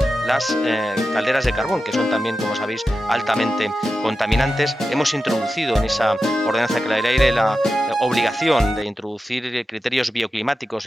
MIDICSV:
0, 0, Header, 1, 4, 480
1, 0, Start_track
1, 0, Key_signature, -4, "major"
1, 0, Tempo, 479616
1, 14, Time_signature, 3, 2, 24, 8
1, 4333, Key_signature, -5, "major"
1, 5294, Tempo, 472813
1, 8878, End_track
2, 0, Start_track
2, 0, Title_t, "Accordion"
2, 0, Program_c, 0, 21
2, 19, Note_on_c, 0, 75, 100
2, 391, Note_off_c, 0, 75, 0
2, 401, Note_on_c, 0, 72, 85
2, 749, Note_off_c, 0, 72, 0
2, 764, Note_on_c, 0, 72, 94
2, 992, Note_off_c, 0, 72, 0
2, 996, Note_on_c, 0, 75, 89
2, 1429, Note_off_c, 0, 75, 0
2, 1492, Note_on_c, 0, 72, 99
2, 1591, Note_on_c, 0, 70, 83
2, 1596, Note_off_c, 0, 72, 0
2, 1912, Note_off_c, 0, 70, 0
2, 1954, Note_on_c, 0, 72, 94
2, 2423, Note_off_c, 0, 72, 0
2, 2438, Note_on_c, 0, 72, 86
2, 2717, Note_off_c, 0, 72, 0
2, 2732, Note_on_c, 0, 72, 59
2, 2761, Note_off_c, 0, 72, 0
2, 2776, Note_on_c, 0, 70, 75
2, 2879, Note_off_c, 0, 70, 0
2, 2906, Note_on_c, 0, 68, 82
2, 4070, Note_off_c, 0, 68, 0
2, 4089, Note_on_c, 0, 80, 74
2, 4313, Note_off_c, 0, 80, 0
2, 4328, Note_on_c, 0, 80, 76
2, 4455, Note_on_c, 0, 78, 88
2, 4457, Note_off_c, 0, 80, 0
2, 4807, Note_on_c, 0, 77, 80
2, 4824, Note_off_c, 0, 78, 0
2, 4937, Note_off_c, 0, 77, 0
2, 4942, Note_on_c, 0, 75, 79
2, 5304, Note_on_c, 0, 73, 70
2, 5305, Note_off_c, 0, 75, 0
2, 5416, Note_on_c, 0, 77, 73
2, 5424, Note_off_c, 0, 73, 0
2, 5761, Note_on_c, 0, 75, 100
2, 5782, Note_off_c, 0, 77, 0
2, 5818, Note_off_c, 0, 75, 0
2, 5888, Note_on_c, 0, 73, 80
2, 6154, Note_off_c, 0, 73, 0
2, 6169, Note_on_c, 0, 73, 64
2, 6243, Note_off_c, 0, 73, 0
2, 6247, Note_on_c, 0, 72, 85
2, 6730, Note_on_c, 0, 70, 82
2, 6743, Note_off_c, 0, 72, 0
2, 6983, Note_off_c, 0, 70, 0
2, 6991, Note_on_c, 0, 72, 93
2, 7220, Note_on_c, 0, 73, 101
2, 7225, Note_off_c, 0, 72, 0
2, 7465, Note_off_c, 0, 73, 0
2, 7480, Note_on_c, 0, 73, 85
2, 7685, Note_off_c, 0, 73, 0
2, 7700, Note_on_c, 0, 80, 102
2, 7935, Note_off_c, 0, 80, 0
2, 7951, Note_on_c, 0, 80, 98
2, 8438, Note_off_c, 0, 80, 0
2, 8450, Note_on_c, 0, 77, 108
2, 8675, Note_off_c, 0, 77, 0
2, 8687, Note_on_c, 0, 78, 95
2, 8878, Note_off_c, 0, 78, 0
2, 8878, End_track
3, 0, Start_track
3, 0, Title_t, "Steel-string acoustic guitar"
3, 0, Program_c, 1, 25
3, 20, Note_on_c, 1, 46, 67
3, 377, Note_off_c, 1, 46, 0
3, 488, Note_on_c, 1, 58, 71
3, 491, Note_on_c, 1, 63, 62
3, 499, Note_on_c, 1, 67, 73
3, 712, Note_off_c, 1, 58, 0
3, 714, Note_off_c, 1, 63, 0
3, 716, Note_off_c, 1, 67, 0
3, 971, Note_on_c, 1, 58, 66
3, 976, Note_on_c, 1, 63, 52
3, 980, Note_on_c, 1, 67, 62
3, 1192, Note_off_c, 1, 58, 0
3, 1192, Note_off_c, 1, 63, 0
3, 1196, Note_off_c, 1, 67, 0
3, 1449, Note_on_c, 1, 44, 66
3, 1806, Note_off_c, 1, 44, 0
3, 1932, Note_on_c, 1, 60, 74
3, 1935, Note_on_c, 1, 63, 51
3, 1941, Note_on_c, 1, 68, 67
3, 2147, Note_off_c, 1, 63, 0
3, 2149, Note_off_c, 1, 60, 0
3, 2152, Note_off_c, 1, 68, 0
3, 2409, Note_on_c, 1, 60, 61
3, 2416, Note_on_c, 1, 68, 64
3, 2418, Note_on_c, 1, 63, 44
3, 2625, Note_off_c, 1, 60, 0
3, 2627, Note_off_c, 1, 63, 0
3, 2627, Note_off_c, 1, 68, 0
3, 2890, Note_on_c, 1, 44, 68
3, 3244, Note_off_c, 1, 44, 0
3, 3359, Note_on_c, 1, 63, 58
3, 3365, Note_on_c, 1, 60, 66
3, 3366, Note_on_c, 1, 68, 57
3, 3581, Note_off_c, 1, 63, 0
3, 3583, Note_off_c, 1, 68, 0
3, 3584, Note_off_c, 1, 60, 0
3, 3853, Note_on_c, 1, 60, 55
3, 3857, Note_on_c, 1, 63, 67
3, 3866, Note_on_c, 1, 68, 55
3, 4075, Note_off_c, 1, 60, 0
3, 4078, Note_off_c, 1, 63, 0
3, 4080, Note_off_c, 1, 68, 0
3, 4322, Note_on_c, 1, 49, 69
3, 4687, Note_off_c, 1, 49, 0
3, 4801, Note_on_c, 1, 61, 59
3, 4811, Note_on_c, 1, 65, 64
3, 4816, Note_on_c, 1, 68, 77
3, 5028, Note_off_c, 1, 61, 0
3, 5033, Note_off_c, 1, 65, 0
3, 5036, Note_off_c, 1, 68, 0
3, 5279, Note_on_c, 1, 61, 60
3, 5282, Note_on_c, 1, 65, 57
3, 5289, Note_on_c, 1, 68, 61
3, 5507, Note_off_c, 1, 61, 0
3, 5507, Note_off_c, 1, 65, 0
3, 5507, Note_off_c, 1, 68, 0
3, 5770, Note_on_c, 1, 44, 64
3, 6128, Note_off_c, 1, 44, 0
3, 6253, Note_on_c, 1, 63, 62
3, 6258, Note_on_c, 1, 60, 65
3, 6263, Note_on_c, 1, 68, 76
3, 6472, Note_off_c, 1, 63, 0
3, 6474, Note_off_c, 1, 60, 0
3, 6477, Note_off_c, 1, 68, 0
3, 6719, Note_on_c, 1, 60, 65
3, 6727, Note_on_c, 1, 63, 49
3, 6732, Note_on_c, 1, 68, 59
3, 6946, Note_off_c, 1, 60, 0
3, 6950, Note_off_c, 1, 68, 0
3, 6951, Note_off_c, 1, 63, 0
3, 7210, Note_on_c, 1, 49, 69
3, 7568, Note_off_c, 1, 49, 0
3, 7685, Note_on_c, 1, 61, 75
3, 7691, Note_on_c, 1, 65, 54
3, 7694, Note_on_c, 1, 68, 73
3, 7907, Note_off_c, 1, 61, 0
3, 7908, Note_off_c, 1, 65, 0
3, 7911, Note_off_c, 1, 68, 0
3, 8160, Note_on_c, 1, 61, 60
3, 8164, Note_on_c, 1, 65, 55
3, 8170, Note_on_c, 1, 68, 55
3, 8386, Note_off_c, 1, 61, 0
3, 8388, Note_off_c, 1, 65, 0
3, 8390, Note_off_c, 1, 68, 0
3, 8651, Note_on_c, 1, 51, 69
3, 8878, Note_off_c, 1, 51, 0
3, 8878, End_track
4, 0, Start_track
4, 0, Title_t, "Drums"
4, 3, Note_on_c, 9, 51, 42
4, 7, Note_on_c, 9, 36, 70
4, 103, Note_off_c, 9, 51, 0
4, 107, Note_off_c, 9, 36, 0
4, 494, Note_on_c, 9, 51, 43
4, 594, Note_off_c, 9, 51, 0
4, 969, Note_on_c, 9, 38, 55
4, 969, Note_on_c, 9, 51, 38
4, 1069, Note_off_c, 9, 38, 0
4, 1069, Note_off_c, 9, 51, 0
4, 1442, Note_on_c, 9, 51, 45
4, 1443, Note_on_c, 9, 36, 63
4, 1542, Note_off_c, 9, 51, 0
4, 1543, Note_off_c, 9, 36, 0
4, 1687, Note_on_c, 9, 51, 36
4, 1787, Note_off_c, 9, 51, 0
4, 1920, Note_on_c, 9, 51, 36
4, 2020, Note_off_c, 9, 51, 0
4, 2390, Note_on_c, 9, 38, 50
4, 2390, Note_on_c, 9, 51, 31
4, 2490, Note_off_c, 9, 38, 0
4, 2490, Note_off_c, 9, 51, 0
4, 2869, Note_on_c, 9, 51, 36
4, 2871, Note_on_c, 9, 36, 74
4, 2969, Note_off_c, 9, 51, 0
4, 2971, Note_off_c, 9, 36, 0
4, 3341, Note_on_c, 9, 51, 41
4, 3441, Note_off_c, 9, 51, 0
4, 3833, Note_on_c, 9, 38, 53
4, 3833, Note_on_c, 9, 51, 42
4, 3934, Note_off_c, 9, 38, 0
4, 3934, Note_off_c, 9, 51, 0
4, 4324, Note_on_c, 9, 49, 68
4, 4325, Note_on_c, 9, 36, 79
4, 4424, Note_off_c, 9, 49, 0
4, 4425, Note_off_c, 9, 36, 0
4, 4807, Note_on_c, 9, 38, 55
4, 4807, Note_on_c, 9, 42, 36
4, 4907, Note_off_c, 9, 38, 0
4, 4907, Note_off_c, 9, 42, 0
4, 5293, Note_on_c, 9, 38, 63
4, 5293, Note_on_c, 9, 42, 39
4, 5395, Note_off_c, 9, 38, 0
4, 5395, Note_off_c, 9, 42, 0
4, 5764, Note_on_c, 9, 42, 39
4, 5765, Note_on_c, 9, 36, 74
4, 5865, Note_off_c, 9, 42, 0
4, 5867, Note_off_c, 9, 36, 0
4, 6238, Note_on_c, 9, 38, 57
4, 6238, Note_on_c, 9, 42, 34
4, 6339, Note_off_c, 9, 38, 0
4, 6339, Note_off_c, 9, 42, 0
4, 6723, Note_on_c, 9, 38, 51
4, 6723, Note_on_c, 9, 42, 39
4, 6825, Note_off_c, 9, 38, 0
4, 6825, Note_off_c, 9, 42, 0
4, 7210, Note_on_c, 9, 36, 80
4, 7212, Note_on_c, 9, 42, 45
4, 7312, Note_off_c, 9, 36, 0
4, 7313, Note_off_c, 9, 42, 0
4, 7694, Note_on_c, 9, 38, 59
4, 7694, Note_on_c, 9, 42, 41
4, 7796, Note_off_c, 9, 38, 0
4, 7796, Note_off_c, 9, 42, 0
4, 8175, Note_on_c, 9, 38, 58
4, 8175, Note_on_c, 9, 42, 45
4, 8276, Note_off_c, 9, 38, 0
4, 8276, Note_off_c, 9, 42, 0
4, 8654, Note_on_c, 9, 36, 74
4, 8655, Note_on_c, 9, 42, 43
4, 8756, Note_off_c, 9, 36, 0
4, 8757, Note_off_c, 9, 42, 0
4, 8878, End_track
0, 0, End_of_file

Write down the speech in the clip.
las eh, calderas de carbón, que son también, como sabéis, altamente contaminantes. Hemos introducido en esa ordenanza que el aire la eh, obligación de introducir criterios bioclimáticos